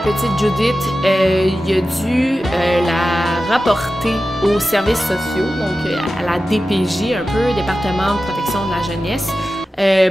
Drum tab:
HH |------|xxxxxx|xxxxxx|xxxxxx|
SD |------|---o--|---o--|---o--|
BD |------|o-----|o-----|o-----|